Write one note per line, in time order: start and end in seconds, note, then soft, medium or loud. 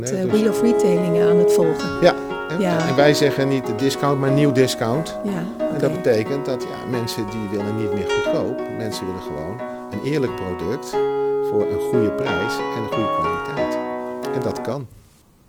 0.29 1.61 C#3 soft
0.29 0.94 G#3 soft
0.29 1.59 C#4 soft
0.29 0.63 E4 soft
0.29 0.95 G#4 soft
0.65 1.28 E4 soft
0.96 1.58 G#3 soft
0.96 1.63 G#4 soft
1.29 1.58 E4 soft
1.62 2.29 C#3 medium
1.62 1.79 B3 soft
1.79 2.96 C#4 soft
1.96 2.63 F#4 soft
2.29 2.97 F#3 soft
2.29 2.92 A#4 soft
2.64 2.80 D#4 soft
2.79 2.96 F#4 soft
2.96 4.24 B2 medium
2.96 3.63 F#3 soft
2.96 4.25 D#4 soft
2.96 3.30 F#4 soft
2.96 3.63 B4 soft
3.30 3.94 F#4 soft
3.64 6.25 F#3 soft
3.64 3.79 G#4 soft
3.79 4.28 B4 soft
3.94 4.61 F#4 soft
4.27 4.94 A#2 medium
4.27 5.56 D#4 soft
4.61 5.92 F#4 medium
4.94 5.27 G#2 soft
5.28 5.59 A#2 medium
5.59 6.88 B2 soft
5.59 6.88 D#4 soft
5.92 6.60 F#4 soft
6.25 6.92 F#3 soft
6.25 6.88 B4 soft
6.60 6.93 F#4 soft
6.93 8.90 F#3 medium
6.93 8.21 F#4 soft
7.28 7.59 A#4 medium
7.59 8.21 C#4 soft
7.59 7.91 G#4 soft
7.92 8.09 G#4 soft
8.09 8.25 A#4 soft
8.25 9.57 B2 medium
8.25 10.88 D#4 soft
8.58 9.24 F#4 soft
8.91 10.25 F#3 soft
8.91 9.91 B4 soft
9.26 10.25 F#4 soft
9.59 10.88 B2 medium
9.93 10.59 B4 medium
10.27 10.93 F#3 soft
10.27 10.89 F#4 soft
10.61 10.89 B4 soft
10.93 12.24 C#3 medium
10.93 12.26 G#4 medium
11.60 12.22 E4 soft
11.93 12.21 G#3 soft
11.93 12.22 C#4 soft
12.25 12.91 C#3 medium
12.25 13.57 F#3 soft
12.25 13.54 C#4 soft
12.25 13.59 F#4 soft
12.25 12.58 A#4 medium
12.59 12.92 B4 medium
12.91 13.23 D#3 medium
12.91 13.24 C#5 medium
13.24 13.57 C#3 medium
13.24 13.56 A#4 medium
13.56 14.54 B2 medium
13.56 14.73 F#3 soft
13.56 14.73 D#4 soft
13.56 14.73 F#4 soft
13.56 14.73 B4 medium
14.23 14.56 C#3 medium
14.56 14.73 B2 soft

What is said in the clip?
het hè. eh, Dus- wheel of retailing aan het volgen. ja, en, Ja. en wij zeggen niet discount, maar nieuw discount. Ja. En dat betekent dat ja, mensen die willen niet meer goedkoop. Mensen willen gewoon een eerlijk product voor een goede prijs en een goede kwaliteit. En dat kan.